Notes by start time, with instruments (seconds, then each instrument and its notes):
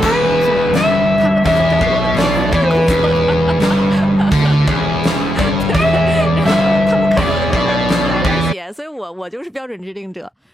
0.02 fingered electric bass E1, distorted electric guitar E2, electric slide guitar B4, kick, crash
0.73 fingered electric bass G1, distorted electric guitar G2, electric slide guitar E5, snare, open hi-hat
1.45 fingered electric bass E1, distorted electric guitar E2, electric slide guitar E5, kick, open hi-hat
1.81 fingered electric bass B1, distorted electric guitar B2, kick
2.17 electric slide guitar D5, snare, open hi-hat
2.51 fingered electric bass E2, distorted electric guitar E3, kick
2.55 electric slide guitar B4
2.88 fingered electric bass E1, distorted electric guitar E2, kick, open hi-hat
3.58 fingered electric bass G1, distorted electric guitar G2, snare, open hi-hat
4.31 fingered electric bass D2, distorted electric guitar D3, kick, open hi-hat
4.66 fingered electric bass E1, distorted electric guitar E2, kick
5.04 snare, open hi-hat
5.38 fingered electric bass G1, distorted electric guitar G2, electric slide guitar D5, kick
5.73 fingered electric bass E1, distorted electric guitar E2, electric slide guitar E5, kick, open hi-hat
6.25 electric slide guitar D5
6.45 fingered electric bass G1, distorted electric guitar G2, electric slide guitar E5, snare, open hi-hat
7.17 fingered electric bass E1, distorted electric guitar E2, electric slide guitar D5, kick, open hi-hat
7.53 fingered electric bass B1, distorted electric guitar B2, electric slide guitar D5, kick
7.89 snare, open hi-hat
8.24 fingered electric bass E2, distorted electric guitar E3, kick